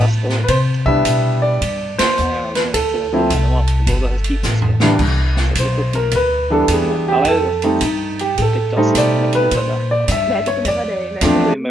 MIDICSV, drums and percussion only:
0, 0, Header, 1, 2, 480
1, 0, Start_track
1, 0, Key_signature, 0, "major"
1, 0, Tempo, 564440
1, 414, Time_signature, 4, 2, 24, 8
1, 9820, End_track
2, 0, Start_track
2, 0, Title_t, "Drums"
2, 249, Note_on_c, 9, 38, 39
2, 334, Note_off_c, 9, 38, 0
2, 410, Note_on_c, 9, 51, 63
2, 413, Note_on_c, 9, 36, 22
2, 495, Note_off_c, 9, 51, 0
2, 498, Note_off_c, 9, 36, 0
2, 732, Note_on_c, 9, 36, 46
2, 817, Note_off_c, 9, 36, 0
2, 892, Note_on_c, 9, 44, 49
2, 892, Note_on_c, 9, 51, 60
2, 893, Note_on_c, 9, 36, 19
2, 977, Note_off_c, 9, 44, 0
2, 977, Note_off_c, 9, 51, 0
2, 978, Note_off_c, 9, 36, 0
2, 1372, Note_on_c, 9, 36, 19
2, 1375, Note_on_c, 9, 51, 57
2, 1457, Note_off_c, 9, 36, 0
2, 1460, Note_off_c, 9, 51, 0
2, 1692, Note_on_c, 9, 51, 69
2, 1693, Note_on_c, 9, 38, 80
2, 1777, Note_off_c, 9, 51, 0
2, 1778, Note_off_c, 9, 38, 0
2, 1848, Note_on_c, 9, 44, 48
2, 1933, Note_off_c, 9, 44, 0
2, 2170, Note_on_c, 9, 51, 43
2, 2171, Note_on_c, 9, 38, 51
2, 2255, Note_off_c, 9, 51, 0
2, 2256, Note_off_c, 9, 38, 0
2, 2329, Note_on_c, 9, 36, 18
2, 2330, Note_on_c, 9, 51, 66
2, 2414, Note_off_c, 9, 36, 0
2, 2415, Note_off_c, 9, 51, 0
2, 2808, Note_on_c, 9, 44, 49
2, 2808, Note_on_c, 9, 51, 56
2, 2809, Note_on_c, 9, 36, 22
2, 2893, Note_off_c, 9, 44, 0
2, 2893, Note_off_c, 9, 51, 0
2, 2894, Note_off_c, 9, 36, 0
2, 3125, Note_on_c, 9, 51, 41
2, 3210, Note_off_c, 9, 51, 0
2, 3289, Note_on_c, 9, 36, 21
2, 3291, Note_on_c, 9, 51, 59
2, 3374, Note_off_c, 9, 36, 0
2, 3376, Note_off_c, 9, 51, 0
2, 3607, Note_on_c, 9, 51, 46
2, 3692, Note_off_c, 9, 51, 0
2, 3767, Note_on_c, 9, 44, 61
2, 3768, Note_on_c, 9, 38, 46
2, 3852, Note_off_c, 9, 44, 0
2, 3853, Note_off_c, 9, 38, 0
2, 3927, Note_on_c, 9, 43, 53
2, 4012, Note_off_c, 9, 43, 0
2, 4082, Note_on_c, 9, 38, 75
2, 4167, Note_off_c, 9, 38, 0
2, 4243, Note_on_c, 9, 49, 65
2, 4245, Note_on_c, 9, 36, 68
2, 4328, Note_off_c, 9, 49, 0
2, 4330, Note_off_c, 9, 36, 0
2, 4562, Note_on_c, 9, 38, 49
2, 4647, Note_off_c, 9, 38, 0
2, 4722, Note_on_c, 9, 44, 58
2, 4722, Note_on_c, 9, 51, 60
2, 4725, Note_on_c, 9, 36, 23
2, 4807, Note_off_c, 9, 44, 0
2, 4807, Note_off_c, 9, 51, 0
2, 4810, Note_off_c, 9, 36, 0
2, 5044, Note_on_c, 9, 51, 38
2, 5129, Note_off_c, 9, 51, 0
2, 5199, Note_on_c, 9, 51, 55
2, 5204, Note_on_c, 9, 36, 20
2, 5284, Note_off_c, 9, 51, 0
2, 5289, Note_off_c, 9, 36, 0
2, 5681, Note_on_c, 9, 44, 60
2, 5681, Note_on_c, 9, 51, 70
2, 5685, Note_on_c, 9, 36, 23
2, 5766, Note_off_c, 9, 44, 0
2, 5766, Note_off_c, 9, 51, 0
2, 5770, Note_off_c, 9, 36, 0
2, 6163, Note_on_c, 9, 51, 55
2, 6165, Note_on_c, 9, 36, 21
2, 6248, Note_off_c, 9, 51, 0
2, 6250, Note_off_c, 9, 36, 0
2, 6479, Note_on_c, 9, 51, 38
2, 6564, Note_off_c, 9, 51, 0
2, 6638, Note_on_c, 9, 44, 55
2, 6638, Note_on_c, 9, 51, 64
2, 6645, Note_on_c, 9, 36, 21
2, 6723, Note_off_c, 9, 44, 0
2, 6723, Note_off_c, 9, 51, 0
2, 6730, Note_off_c, 9, 36, 0
2, 6967, Note_on_c, 9, 51, 38
2, 7052, Note_off_c, 9, 51, 0
2, 7123, Note_on_c, 9, 51, 51
2, 7127, Note_on_c, 9, 36, 21
2, 7208, Note_off_c, 9, 51, 0
2, 7212, Note_off_c, 9, 36, 0
2, 7609, Note_on_c, 9, 36, 18
2, 7609, Note_on_c, 9, 44, 64
2, 7609, Note_on_c, 9, 51, 63
2, 7694, Note_off_c, 9, 36, 0
2, 7694, Note_off_c, 9, 44, 0
2, 7694, Note_off_c, 9, 51, 0
2, 7931, Note_on_c, 9, 51, 45
2, 8016, Note_off_c, 9, 51, 0
2, 8089, Note_on_c, 9, 51, 57
2, 8091, Note_on_c, 9, 36, 21
2, 8174, Note_off_c, 9, 51, 0
2, 8176, Note_off_c, 9, 36, 0
2, 8571, Note_on_c, 9, 44, 53
2, 8571, Note_on_c, 9, 51, 63
2, 8573, Note_on_c, 9, 36, 21
2, 8656, Note_off_c, 9, 44, 0
2, 8656, Note_off_c, 9, 51, 0
2, 8658, Note_off_c, 9, 36, 0
2, 8895, Note_on_c, 9, 51, 38
2, 8980, Note_off_c, 9, 51, 0
2, 9055, Note_on_c, 9, 36, 17
2, 9055, Note_on_c, 9, 51, 57
2, 9140, Note_off_c, 9, 36, 0
2, 9140, Note_off_c, 9, 51, 0
2, 9533, Note_on_c, 9, 44, 50
2, 9533, Note_on_c, 9, 51, 66
2, 9534, Note_on_c, 9, 38, 37
2, 9536, Note_on_c, 9, 36, 25
2, 9618, Note_off_c, 9, 44, 0
2, 9618, Note_off_c, 9, 51, 0
2, 9619, Note_off_c, 9, 38, 0
2, 9621, Note_off_c, 9, 36, 0
2, 9820, End_track
0, 0, End_of_file